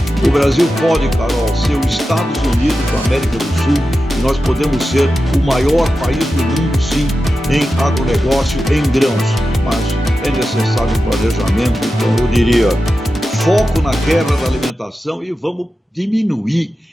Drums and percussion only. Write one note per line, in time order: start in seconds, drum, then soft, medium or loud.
0.07 closed hi-hat medium
0.07 ride medium
0.07 cabasa medium
0.17 snare soft
0.25 kick loud
0.25 closed hi-hat loud
0.25 ride medium
0.34 snare soft
0.34 cabasa soft
0.42 kick medium
0.42 closed hi-hat medium
0.42 ride medium
0.42 cabasa medium
0.52 snare soft
0.60 snare loud
0.60 closed hi-hat loud
0.60 ride medium
0.69 ride soft
0.77 closed hi-hat medium
0.77 ride medium
0.77 cabasa medium
0.87 snare soft
0.95 closed hi-hat medium
0.95 ride medium
1.12 kick loud
1.12 closed hi-hat medium
1.12 ride medium
1.12 cabasa medium
1.30 snare loud
1.30 closed hi-hat medium
1.30 ride medium
1.39 closed hi-hat soft
1.47 closed hi-hat medium
1.47 ride medium
1.47 cabasa medium
1.65 kick loud
1.65 closed hi-hat loud
1.65 ride medium
1.75 cabasa soft
1.83 kick medium
1.83 closed hi-hat medium
1.83 ride medium
1.83 cabasa medium
1.92 snare soft
1.92 closed hi-hat soft
1.99 snare loud
1.99 closed hi-hat medium
1.99 ride medium
2.10 snare medium
2.10 ride soft
2.10 cabasa soft
2.17 closed hi-hat medium
2.17 ride medium
2.17 cabasa medium
2.34 snare loud
2.34 closed hi-hat loud
2.34 ride medium
2.44 snare loud
2.44 closed hi-hat soft
2.44 ride medium
2.44 cabasa soft
2.53 kick loud
2.53 closed hi-hat medium
2.53 ride medium
2.53 cabasa medium
2.70 snare loud
2.70 closed hi-hat medium
2.70 ride medium
2.79 snare soft
2.79 closed hi-hat soft
2.79 ride soft
2.88 closed hi-hat medium
2.88 ride medium
2.88 cabasa medium
2.97 snare soft
3.05 kick loud
3.05 closed hi-hat loud
3.05 crash medium
3.05 ride medium
3.15 snare soft
3.15 cabasa soft
3.23 kick medium
3.23 closed hi-hat medium
3.23 ride medium
3.23 cabasa medium
3.33 snare soft
3.40 snare loud
3.40 closed hi-hat loud
3.40 ride medium
3.50 ride soft
3.57 closed hi-hat medium
3.57 ride medium
3.57 cabasa medium
3.68 snare soft
3.75 closed hi-hat loud
3.75 ride medium
3.93 kick loud
3.93 closed hi-hat medium
3.93 ride medium
3.93 cabasa medium
4.11 snare loud
4.11 closed hi-hat loud
4.11 ride medium
4.20 closed hi-hat soft
4.28 closed hi-hat medium
4.28 ride medium
4.28 cabasa medium
4.46 kick loud
4.46 closed hi-hat loud
4.46 ride medium
4.55 cabasa soft
4.64 closed hi-hat medium
4.64 ride medium
4.64 cabasa medium
4.73 snare soft
4.80 snare loud
4.80 closed hi-hat medium
4.80 ride medium
4.90 ride soft
4.99 closed hi-hat medium
4.99 ride medium
4.99 cabasa medium
5.16 closed hi-hat medium
5.16 ride medium
5.25 snare soft
5.34 kick loud
5.34 closed hi-hat medium
5.34 ride medium
5.34 cabasa medium
5.51 snare loud
5.51 closed hi-hat medium
5.51 ride medium
5.61 kick medium
5.61 closed hi-hat soft
5.69 closed hi-hat medium
5.69 ride medium
5.69 cabasa medium
5.78 snare medium
5.86 kick loud
5.86 closed hi-hat medium
5.86 ride medium
5.96 snare medium
5.96 cabasa soft
6.04 kick medium
6.04 closed hi-hat medium
6.04 ride medium
6.04 cabasa medium
6.13 snare soft
6.21 snare loud
6.21 closed hi-hat medium
6.21 ride medium
6.30 ride soft
6.39 closed hi-hat medium
6.39 ride medium
6.39 cabasa medium
6.48 snare soft
6.56 closed hi-hat medium
6.56 ride medium
6.74 kick loud
6.74 closed hi-hat medium
6.74 ride medium
6.74 cabasa medium
6.92 snare loud
6.92 closed hi-hat medium
6.92 ride loud
7.01 closed hi-hat soft
7.09 closed hi-hat medium
7.09 ride medium
7.09 cabasa medium
7.27 kick loud
7.27 closed hi-hat medium
7.27 ride medium
7.36 cabasa soft
7.44 closed hi-hat medium
7.44 ride medium
7.44 cabasa medium
7.54 snare soft
7.54 closed hi-hat soft
7.61 snare loud
7.61 closed hi-hat medium
7.61 ride medium
7.71 snare medium
7.71 ride soft
7.79 closed hi-hat medium
7.79 ride medium
7.79 cabasa medium
7.97 closed hi-hat medium
7.97 ride medium
8.06 snare soft
8.14 kick loud
8.14 snare loud
8.14 closed hi-hat medium
8.14 ride medium
8.14 cabasa medium
8.32 snare loud
8.32 closed hi-hat medium
8.32 ride medium
8.41 kick medium
8.41 snare soft
8.41 closed hi-hat soft
8.49 closed hi-hat medium
8.49 ride medium
8.49 cabasa medium
8.59 snare soft
8.67 kick loud
8.67 closed hi-hat medium
8.67 ride medium
8.76 snare soft
8.76 cabasa soft
8.84 kick medium
8.84 closed hi-hat medium
8.84 ride medium
8.84 cabasa medium
8.94 snare soft
9.01 snare loud
9.01 closed hi-hat medium
9.01 ride medium
9.12 ride soft
9.19 closed hi-hat medium
9.19 ride medium
9.19 cabasa medium
9.29 snare soft
9.37 closed hi-hat medium
9.37 ride medium
9.55 kick loud
9.55 closed hi-hat medium
9.55 ride medium
9.55 cabasa medium
9.72 snare loud
9.72 closed hi-hat medium
9.72 ride medium
9.82 closed hi-hat soft
9.90 closed hi-hat medium
9.90 ride medium
9.90 cabasa medium
10.07 kick loud
10.07 closed hi-hat medium
10.07 ride medium
10.17 cabasa soft
10.24 closed hi-hat medium
10.24 ride medium
10.24 cabasa medium
10.34 snare soft
10.42 snare loud
10.42 closed hi-hat medium
10.42 ride medium
10.52 ride soft
10.60 closed hi-hat medium
10.60 ride medium
10.60 cabasa medium
10.77 closed hi-hat medium
10.77 ride medium
10.87 snare soft
10.95 kick loud
10.95 closed hi-hat medium
10.95 ride medium
10.95 cabasa medium
11.13 snare loud
11.13 closed hi-hat medium
11.13 ride medium
11.22 kick medium
11.22 closed hi-hat soft
11.30 closed hi-hat medium
11.30 ride medium
11.30 cabasa medium
11.40 snare soft
11.48 kick loud
11.48 closed hi-hat loud
11.48 ride medium
11.57 snare medium
11.57 cabasa soft
11.65 kick medium
11.65 closed hi-hat medium
11.65 ride medium
11.65 cabasa medium
11.75 snare soft
11.82 snare loud
11.82 closed hi-hat loud
11.82 ride medium
11.92 ride soft
11.99 snare loud
11.99 closed hi-hat medium
11.99 ride medium
11.99 cabasa medium
12.10 snare soft
12.18 closed hi-hat medium
12.18 ride medium
12.36 kick loud
12.36 closed hi-hat medium
12.36 ride medium
12.36 cabasa medium
12.53 snare loud
12.53 closed hi-hat medium
12.53 ride medium
12.63 closed hi-hat soft
12.70 closed hi-hat medium
12.70 ride medium
12.70 cabasa medium
12.88 kick loud
12.88 closed hi-hat loud
12.88 ride medium
12.98 cabasa soft
13.05 kick medium
13.05 closed hi-hat medium
13.05 ride medium
13.05 cabasa medium
13.15 snare soft
13.15 closed hi-hat soft
13.23 snare loud
13.23 closed hi-hat loud
13.23 ride medium
13.33 snare medium
13.33 ride soft
13.33 cabasa soft
13.40 closed hi-hat medium
13.40 ride medium
13.40 cabasa medium
13.58 closed hi-hat medium
13.58 ride medium
13.68 closed hi-hat soft
13.68 cabasa soft
13.76 kick loud
13.76 closed hi-hat medium
13.76 ride medium
13.76 cabasa medium
13.93 snare medium
13.93 snare loud
13.93 closed hi-hat medium
13.93 ride medium
13.98 snare medium
13.98 ride medium
14.02 snare medium
14.02 snare soft
14.02 closed hi-hat soft
14.02 ride medium
14.07 snare medium
14.07 ride medium
14.11 closed hi-hat medium
14.11 ride medium
14.11 cabasa medium
14.20 snare medium
14.28 kick loud
14.28 closed hi-hat loud
14.28 crash loud
14.28 ride medium
14.38 snare medium
14.38 snare soft
14.38 cabasa soft
14.45 kick medium
14.45 closed hi-hat medium
14.45 ride medium
14.45 cabasa medium
14.63 snare loud
14.63 closed hi-hat loud
14.63 ride medium